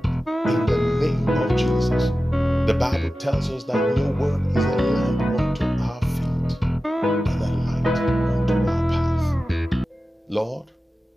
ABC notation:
X:1
M:4/4
L:1/16
Q:"Swing 16ths" 1/4=73
K:E
V:1 name="Alto saxophone"
z E2 G2 z2 F2 z2 C3 z2 | z6 z C z2 D D z4 | z E2 z3 E2 z2 E4 z2 |]
V:2 name="Synth keys"
z2 [G,DEB] z3 [G,DEB]3 [G,DEB] z6 | z2 [A,EGB] z3 [A,DFB]3 [A,DFB] z6 | z2 [G,DEB] z3 [G,EBd]3 [G,DEB] z6 |]
V:3 name="Slap bass" clef=bass
E,,, z2 E,,,3 z B,,,3 E,,,3 z E,, z | F,,, z2 F,,,3 z B,,,2 z F,,, B,,, z E,,,2 z | E,,, z2 E,,,3 z B,,,3 E,,,3 z E,, B,,, |]